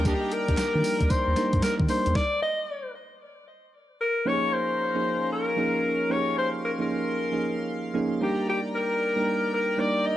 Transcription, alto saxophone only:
0.07 0.34 G4 loud
0.33 1.12 A#4 loud
1.10 1.63 C5 loud
1.63 1.75 A#4 loud
1.89 2.17 C5 loud
2.15 2.42 D5 loud
2.42 2.91 D#5 loud
4.01 4.29 A#4 loud
4.28 4.55 C#5 loud
4.53 5.32 C5 loud
5.32 6.13 A#4 loud
6.11 6.37 C#5 loud
6.38 6.49 C5 loud
6.65 6.72 A#4 medium
6.82 7.82 A#4 loud
8.23 8.46 G4 medium
8.49 8.61 G4 medium
8.75 9.49 A#4 loud
9.54 9.81 A#4 loud
9.80 10.08 D5 loud
10.06 10.16 D#5 loud

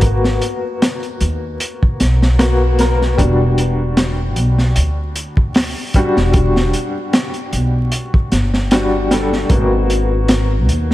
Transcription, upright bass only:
0.00 0.39 G#1 medium
1.21 1.56 D#2 medium
2.01 3.15 B1 medium
3.19 4.37 E1 loud
4.37 4.72 B1 medium
4.77 5.73 D2 medium
6.17 6.71 E1 medium
7.53 7.88 B1 medium
8.32 9.47 G1 medium
9.50 10.69 G#1 loud
10.69 10.93 D#2 medium

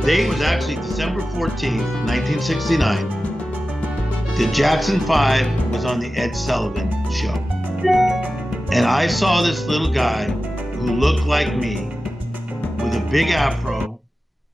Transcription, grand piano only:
0.03 0.15 C3 medium
0.03 0.15 C4 medium
0.03 0.15 C5 medium
0.17 0.41 E3 medium
0.17 0.41 E4 medium
0.17 0.41 G4 medium
0.46 0.70 C3 medium
0.46 0.71 C4 medium
0.46 0.71 C5 medium
0.77 1.00 F#3 medium
0.77 1.00 F#4 medium
0.77 1.01 A4 medium
1.07 1.30 D3 medium
1.07 1.30 D4 medium
1.07 1.30 F#4 medium
1.34 1.58 B2 medium
1.34 1.59 B3 medium
1.34 1.59 B4 medium
1.63 1.87 D3 medium
1.63 1.88 D4 medium
1.63 1.88 F#4 medium
1.94 2.06 D3 medium
1.94 2.06 D4 medium
1.94 2.06 F#4 medium
2.09 2.32 B2 medium
2.09 2.33 B3 medium
2.09 2.33 B4 medium
2.37 2.49 C3 medium
2.37 2.49 C4 medium
2.37 2.49 C5 medium
2.52 2.76 E3 medium
2.52 2.76 E4 medium
2.52 2.76 G4 medium
2.81 3.05 C3 medium
2.81 3.06 C4 medium
2.81 3.06 C5 medium
3.11 3.35 E3 medium
3.11 3.35 E4 medium
3.11 3.35 G4 medium
3.39 3.64 F#3 medium
3.39 3.64 F#4 medium
3.39 3.64 A4 medium
3.68 3.93 D3 medium
3.68 3.93 D4 medium
3.68 3.93 D5 medium
3.98 4.22 F#3 medium
3.98 4.22 F#4 medium
3.98 4.22 A4 medium
4.28 4.40 F#3 medium
4.28 4.40 F#4 medium
4.28 4.40 A4 medium
4.43 4.66 D3 medium
4.43 4.67 D4 medium
4.43 4.67 D5 medium
4.72 4.84 D3 medium
4.72 4.84 D4 medium
4.72 4.85 D5 medium
4.87 5.11 G3 medium
4.87 5.11 G4 medium
4.87 5.11 B4 medium
5.15 5.39 C#3 medium
5.15 5.40 C#4 loud
5.15 5.40 C#5 medium
5.45 5.69 E3 medium
5.45 5.69 E4 medium
5.45 5.69 G4 medium
5.74 5.86 F#3 medium
5.74 5.87 F#4 medium
5.74 5.87 A4 medium
6.19 6.33 B5 medium
6.33 6.75 E3 medium
6.33 6.75 F#3 soft
6.33 6.75 C#4 medium
6.33 6.47 G#5 medium
6.48 6.62 A5 medium
6.62 6.77 C#5 medium
6.77 6.91 E5 medium
6.92 7.06 A5 loud
7.06 7.48 E3 soft
7.06 7.48 G3 soft
7.06 7.48 B3 medium
7.06 7.20 B5 medium
7.20 7.35 A5 medium
7.35 7.50 G5 medium
7.50 7.65 F#5 medium
7.66 7.85 E3 medium
7.66 7.85 A#3 soft
7.66 7.86 C#4 medium
7.66 7.80 E5 medium
7.81 7.95 G4 medium
7.95 8.09 A#4 medium
8.10 8.24 C#5 medium
8.24 8.67 D3 soft
8.24 8.67 A3 soft
8.24 8.67 C#4 medium
8.24 8.39 D5 medium
8.40 8.53 F#4 medium
8.55 8.68 A4 medium
8.68 8.81 D3 soft
8.68 8.81 A3 soft
8.68 8.82 C#4 soft
8.68 8.82 C#5 medium
8.83 8.97 D5 medium
8.98 9.12 B4 medium
9.13 9.27 A4 medium
9.27 9.41 C#5 loud
9.41 9.83 C3 soft
9.41 9.83 G3 soft
9.41 9.83 B3 medium
9.41 9.56 C5 medium
9.56 9.70 B4 medium
9.71 9.85 A4 medium
9.85 9.99 G4 medium
9.99 10.55 E3 soft
9.99 10.56 F#3 medium
9.99 10.56 C4 medium
9.99 10.09 F#4 medium
10.43 10.58 E4 medium
10.43 10.58 E5 medium
10.58 10.86 D4 medium
10.58 10.85 G4 medium
10.58 10.86 B4 medium
10.58 10.85 D5 medium
10.73 11.15 F#3 soft
10.73 11.15 A3 soft
10.73 11.15 B3 medium
10.88 11.29 F#4 medium
10.88 11.29 B4 soft
10.88 11.29 D5 soft
10.88 11.29 F#5 medium
11.32 11.73 G4 medium
11.32 11.73 B4 medium
11.32 11.73 D5 medium
11.32 11.73 G5 medium
11.46 11.60 F#3 medium
11.46 11.60 A3 soft
11.46 11.60 B3 medium
11.77 11.96 D3 soft
11.77 11.96 G#3 soft
11.77 11.97 C4 medium
12.50 12.63 D3 medium
12.50 12.63 G#3 soft
12.50 12.63 C4 medium
12.79 12.93 G#4 medium
12.79 12.93 D5 medium
12.79 12.93 F5 medium
12.79 12.93 G#5 medium
12.94 13.35 F3 medium
12.94 13.35 G3 soft
12.94 13.36 D4 medium
12.94 13.21 G4 medium
12.94 13.21 D5 medium
12.94 13.21 D#5 medium
12.94 13.21 G5 medium
13.22 13.64 A#4 medium
13.22 13.63 D#5 medium
13.22 13.64 G5 medium
13.22 13.63 A#5 medium
13.67 13.87 C5 medium
13.67 13.87 C6 loud

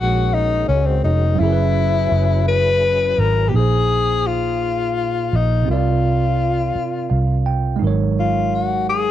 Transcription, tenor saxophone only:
0.00 0.36 F#4 loud
0.34 0.68 D#4 loud
0.68 0.88 C#4 medium
0.86 1.04 C4 medium
1.04 1.41 D#4 medium
1.40 2.46 E4 loud
2.48 3.21 B4 loud
3.19 3.50 A#4 medium
3.49 3.57 G4 medium
3.56 4.29 G#4 medium
4.27 5.38 F4 medium
5.36 5.70 D#4 medium
5.71 7.44 F4 medium
8.20 8.56 F4 medium
8.55 8.89 F#4 medium
8.89 9.10 G#4 loud

